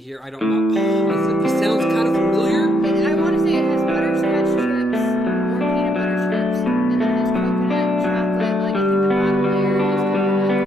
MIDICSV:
0, 0, Header, 1, 3, 480
1, 0, Start_track
1, 0, Tempo, 694766
1, 279, Time_signature, 6, 3, 24, 8
1, 7362, End_track
2, 0, Start_track
2, 0, Title_t, "String section"
2, 0, Program_c, 0, 48
2, 6040, Note_on_c, 0, 55, 44
2, 6042, Note_on_c, 0, 71, 57
2, 6043, Note_on_c, 0, 50, 49
2, 6045, Note_on_c, 0, 66, 46
2, 7362, Note_off_c, 0, 50, 0
2, 7362, Note_off_c, 0, 55, 0
2, 7362, Note_off_c, 0, 66, 0
2, 7362, Note_off_c, 0, 71, 0
2, 7362, End_track
3, 0, Start_track
3, 0, Title_t, "Clean electric guitar"
3, 0, Program_c, 1, 27
3, 284, Note_on_c, 1, 45, 41
3, 524, Note_on_c, 1, 55, 38
3, 759, Note_on_c, 1, 52, 37
3, 1000, Note_on_c, 1, 60, 37
3, 1235, Note_off_c, 1, 52, 0
3, 1243, Note_on_c, 1, 52, 42
3, 1472, Note_off_c, 1, 55, 0
3, 1481, Note_on_c, 1, 55, 40
3, 1482, Note_off_c, 1, 45, 0
3, 1722, Note_on_c, 1, 45, 44
3, 1952, Note_off_c, 1, 55, 0
3, 1960, Note_on_c, 1, 55, 43
3, 2189, Note_off_c, 1, 52, 0
3, 2197, Note_on_c, 1, 52, 40
3, 2200, Note_off_c, 1, 60, 0
3, 2441, Note_on_c, 1, 60, 45
3, 2674, Note_off_c, 1, 52, 0
3, 2683, Note_on_c, 1, 52, 44
3, 2916, Note_off_c, 1, 55, 0
3, 2921, Note_off_c, 1, 45, 0
3, 2924, Note_on_c, 1, 55, 45
3, 3160, Note_off_c, 1, 60, 0
3, 3161, Note_off_c, 1, 52, 0
3, 3162, Note_off_c, 1, 55, 0
3, 3163, Note_on_c, 1, 47, 48
3, 3405, Note_on_c, 1, 57, 45
3, 3637, Note_on_c, 1, 54, 36
3, 3875, Note_on_c, 1, 62, 41
3, 4113, Note_off_c, 1, 54, 0
3, 4115, Note_on_c, 1, 54, 45
3, 4357, Note_off_c, 1, 57, 0
3, 4362, Note_off_c, 1, 47, 0
3, 4365, Note_on_c, 1, 57, 38
3, 4603, Note_on_c, 1, 47, 40
3, 4831, Note_off_c, 1, 57, 0
3, 4839, Note_on_c, 1, 57, 44
3, 5078, Note_off_c, 1, 54, 0
3, 5081, Note_on_c, 1, 54, 43
3, 5320, Note_off_c, 1, 62, 0
3, 5323, Note_on_c, 1, 62, 42
3, 5554, Note_off_c, 1, 54, 0
3, 5557, Note_on_c, 1, 54, 42
3, 5797, Note_off_c, 1, 57, 0
3, 5802, Note_off_c, 1, 47, 0
3, 5805, Note_on_c, 1, 57, 39
3, 6041, Note_off_c, 1, 54, 0
3, 6043, Note_off_c, 1, 57, 0
3, 6044, Note_on_c, 1, 55, 44
3, 6289, Note_on_c, 1, 59, 41
3, 6519, Note_off_c, 1, 55, 0
3, 6522, Note_on_c, 1, 55, 41
3, 6763, Note_off_c, 1, 62, 0
3, 6766, Note_on_c, 1, 62, 42
3, 7006, Note_off_c, 1, 55, 0
3, 7009, Note_on_c, 1, 55, 44
3, 7248, Note_off_c, 1, 59, 0
3, 7251, Note_on_c, 1, 59, 43
3, 7362, Note_off_c, 1, 55, 0
3, 7362, Note_off_c, 1, 59, 0
3, 7362, Note_off_c, 1, 62, 0
3, 7362, End_track
0, 0, End_of_file